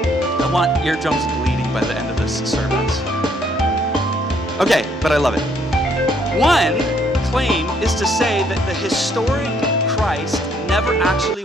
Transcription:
<<
  \new Staff \with { instrumentName = "Clean electric guitar" } { \time 4/4 \key c \mixolydian \tempo 4 = 169 c''8 d''4 f''8 g''4 a''4~ | a''2 r4. a'8 | c''8 d''4 ees''8 g''4 c'''4~ | c'''2 r2 |
\tuplet 3/2 { g''8 f''8 c''8 g''8 f''8 c''8 g''8 f''8 c''8 } c''4 | r4 c'''8 a''8 c'''8 a''8 g''8 a''8 | g''8 e''8 g''8 e''8 d''8 e''8 e''4 | r2 d''8 a'8 d''8 a'8 | }
  \new Staff \with { instrumentName = "Upright piano" } { \time 4/4 \key c \mixolydian r1 | r1 | r1 | r1 |
r1 | <c'' e'' g''>8 <c'' e'' g''>8 <c'' e'' g''>8 <c'' e'' g''>8 <c'' e'' g''>8 <c'' e'' g''>8 <c'' e'' g''>8 <c'' e'' g''>8 | <c'' e'' g''>8 <c'' e'' g''>8 <c'' e'' g''>8 <c'' e'' g''>8 <c'' e'' g''>8 <c'' e'' g''>8 <c'' e'' bes''>8 <c'' e'' g''>8 | <b' d'' g''>8 <b' d'' g''>8 <b' d'' g''>8 <b' d'' g''>8 <b' d'' g''>8 <b' d'' g''>8 <b' d'' a''>8 <b' d'' g''>8 | }
  \new Staff \with { instrumentName = "Steel-string acoustic guitar" } { \time 4/4 \key c \mixolydian <f c' ees' a'>8 <c' ees' a'>8 <f c' ees' a'>8 <c' ees' a'>8 <f c' ees' a'>8 <c' ees' a'>8 <f c' ees' a'>8 <c' ees' a'>8 | <c g bes e' g'>8 <bes e' g'>8 <g bes e' g'>8 <bes e' g'>8 <c g bes e' g'>8 <bes e' g'>8 <g bes e' g'>8 <bes e' g'>8 | <c g bes e' g'>8 <bes e' g'>8 <g bes e'>8 <bes e' g'>8 <c g bes e' g'>8 <bes e' g'>8 <g bes e' g'>8 <bes e' g'>8 | <f c' ees' a'>8 <c' ees' a'>8 <f c' ees' a'>8 <c' ees' a'>8 <f c' ees' a'>8 <c' ees' a'>8 <f c' ees' a'>8 <c' ees' a'>8 |
<f c' ees' a'>8 <c' ees' a'>8 <f c' ees' a'>8 <c' ees' a'>8 <f c' ees' a'>8 <c' ees' a'>8 <f c' ees' a'>8 <c' ees' a'>8 | <c g bes e' g'>8 <bes e' g'>8 <g bes e' g'>8 <bes e' g'>8 <c g bes e' g'>8 <bes e' g'>8 <g bes e' g'>8 <bes e' g'>8 | <c g bes e' g'>8 <bes e' g'>8 <g bes e' g'>8 <bes e' g'>8 <c g bes e' g'>8 <bes e' g'>8 <g bes e' g'>8 <bes e' g'>8 | <g, d f b f' g'>8 <f b f' g'>8 <f b f' g'>8 <f b f' g'>8 <g, d f b f' g'>8 <f b f' g'>8 <f b f' g'>8 <f b f' g'>8 | }
  \new Staff \with { instrumentName = "Clean electric guitar" } { \clef bass \time 4/4 \key c \mixolydian <f, c>8 <f, c>8 <f, c>8 <f, c>8 <f, d>8 <f, d>8 <f, ees>8 <f, ees>8 | <c g>8 <c g>8 <c g>8 <c g>8 <c a>8 <c a>8 <c bes>8 <c bes>8 | <c g>8 <c g>8 <c g>8 <c g>8 <c a>8 <c a>8 <c bes>8 <c bes>8 | <f, c>8 <f, c>8 <f, c>8 <f, c>8 <f, d>8 <f, d>8 <f, ees>8 <f, ees>8 |
<f, c>8 <f, c>8 <f, c>8 <f, c>8 <f, d>8 <f, d>8 <f, ees>8 <f, ees>8 | <c g>8 <c g>8 <c g>8 <c g>8 <c a>8 <c a>8 <c bes>8 <c bes>8 | <c g>8 <c g>8 <c g>8 <c g>8 <c a>8 <c a>8 <c bes>8 <c bes>8 | <g, d>8 <g, d>8 <g, d>8 <g, d>8 <g, e>8 <g, e>8 <g, f>8 <g, f>8 | }
  \new Staff \with { instrumentName = "Upright bass" } { \clef bass \time 4/4 \key c \mixolydian f,4 c,4 ees,4 d,4 | c,4 a,,4 bes,,4 c,4 | g,4 f,4 e,4 g,4 | f,4 ees,4 d,4 c,4 |
f,,4 g,,4 a,,4 bes,,4 | c,4 r4 e,4 fis,4 | g,4 a,4 bes,4 a,4 | g,4 e,4 d,4 c,8 r8 | }
  \new DrumStaff \with { instrumentName = "Drums" } \drummode { \time 4/4 <bd cymr>8 <cymr sn>8 <cymr sn>8 cymr8 <bd cymr>8 cymr8 <cymr sn>8 <cymr sn>8 | <bd cymr>8 cymr8 <cymr sn>8 cymr8 <bd cymr>8 cymr8 <cymr sn>8 <cymr sn>8 | <bd cymr sn>8 <cymr sn>8 <cymr sn>8 <cymr sn>8 <bd cymr>8 cymr8 <cymr sn>8 cymr8 | <bd cymr sn>8 <cymr sn>8 <cymr sn>8 cymr8 <bd cymr>8 cymr8 <cymr sn>8 cymr8 |
<bd cymr>8 cymr8 <cymr sn>8 <cymr sn>8 <bd cymr>8 cymr8 <cymr sn>8 cymr8 | <bd cymr sn>8 cymr8 <cymr sn>8 <cymr sn>8 <bd cymr>8 cymr8 <cymr sn>8 <cymr sn>8 | <bd cymr>8 <cymr sn>8 <cymr sn>8 cymr8 <bd cymr>8 cymr8 <cymr sn>8 cymr8 | <bd cymr sn>8 cymr8 <cymr sn>8 <cymr sn>8 <bd cymr>8 cymr8 <cymr sn>8 <cymr sn>8 | }
>>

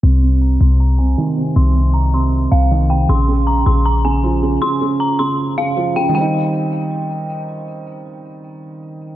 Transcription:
<<
  \new Staff \with { instrumentName = "Synth bell" } { \time 4/4 \key c \phrygian \tempo 4 = 157 c'''4 bes''8 c'''8 bes''8 aes''4. | c'''4 bes''8 c'''8 r8 f''4 g''8 | c'''4 bes''8 c'''8 bes''8 aes''4. | c'''4 bes''8 c'''8 r8 f''4 g''8 |
g''2. r4 | r1 | }
  \new Staff \with { instrumentName = "Felt piano" } { \clef bass \time 4/4 \key c \phrygian c8 c4 c4 c8 ees8 c8 | c8 c4 c4 c8 ees8 c8 | des8 des4 des4 des8 f8 des8 | des8 des4 des4 des8 f8 des8 |
<ees g c' ees'>1~ | <ees g c' ees'>1 | }
  \new Staff \with { instrumentName = "808-style bass" } { \clef bass \time 4/4 \key c \phrygian c,4. c,4. r4 | c,2~ c,8 c,4. | bes,,4. bes,,2~ bes,,8 | r1 |
r1 | r1 | }
>>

